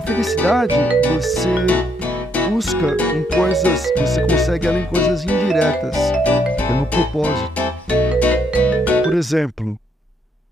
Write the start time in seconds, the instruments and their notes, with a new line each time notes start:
0.03 upright bass E2, steel-string acoustic guitar E3 B3 D4 G4, marimba G4
0.27 marimba A4
0.37 steel-string acoustic guitar E3 B3 D4 G4
0.48 marimba B4
0.68 upright bass B1, steel-string acoustic guitar E3 B3 D4 G4, marimba D5
0.91 marimba B4
1.03 steel-string acoustic guitar E3 B3 D4 G4
1.23 marimba A4
1.33 upright bass B1, steel-string acoustic guitar B2 E3 A3 E4 F#4
1.57 marimba F#4
1.68 steel-string acoustic guitar B2 E3 A3 E4 F#4
1.99 upright bass F#1, steel-string acoustic guitar B2 E3 A3 E4 F#4
2.34 steel-string acoustic guitar B2 E3 A3 E4 F#4
2.64 upright bass F#1, steel-string acoustic guitar C#3 E3 A#3 C#4 F#4, marimba F#4
2.88 marimba G#4
2.99 steel-string acoustic guitar C#3 E3 A#3 C#4 F#4
3.10 marimba A#4
3.30 upright bass C#2, steel-string acoustic guitar C#3 E3 A#3 C#4 F#4, marimba D#5
3.51 marimba C#5
3.64 steel-string acoustic guitar C#3 E3 A#3 C#4 F#4
3.84 marimba B4
3.95 upright bass B1, steel-string acoustic guitar B2 F#3 A3 D#4 F#4
4.18 marimba A4
4.29 steel-string acoustic guitar B2 F#3 A3 D#4 F#4
4.61 upright bass F#1, steel-string acoustic guitar B2 F#3 A3 D#4 F#4
4.94 steel-string acoustic guitar B2 F#3 A3 D#4 F#4
5.26 upright bass E2, steel-string acoustic guitar E3 B3 D4 G4, marimba B4
5.50 marimba E5
5.61 steel-string acoustic guitar E3 B3 D4 G4
5.74 marimba C5
5.92 upright bass C2, steel-string acoustic guitar E3 B3 D4 G4, marimba D5
6.14 marimba E5
6.24 upright bass B1, steel-string acoustic guitar E3 B3 D4 G4, marimba D5
6.46 marimba C5
6.57 upright bass A1, steel-string acoustic guitar E3 G3 C4 E4 A4
6.92 steel-string acoustic guitar E3 G3 C4 E4 A4
7.22 upright bass E2, steel-string acoustic guitar E3 G3 C4 E4 A4
7.56 steel-string acoustic guitar E3 G3 C4 E4 A4
7.88 upright bass B1, steel-string acoustic guitar B2 F#3 A3 D#4 F#4, marimba A4
8.12 marimba B4
8.21 steel-string acoustic guitar B2 F#3 A3 D#4 F#4
8.31 marimba C5
8.53 upright bass C2, steel-string acoustic guitar B2 F#3 A3 D#4 F#4, marimba B4
8.72 marimba A4
8.86 upright bass D#2, steel-string acoustic guitar B2 F#3 A3 D#4 F#4, marimba F#4
9.04 marimba G4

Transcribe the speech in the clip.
felicidade você busca em coisas, você consegue ela em coisas indiretas, que é no propósito. Por exemplo,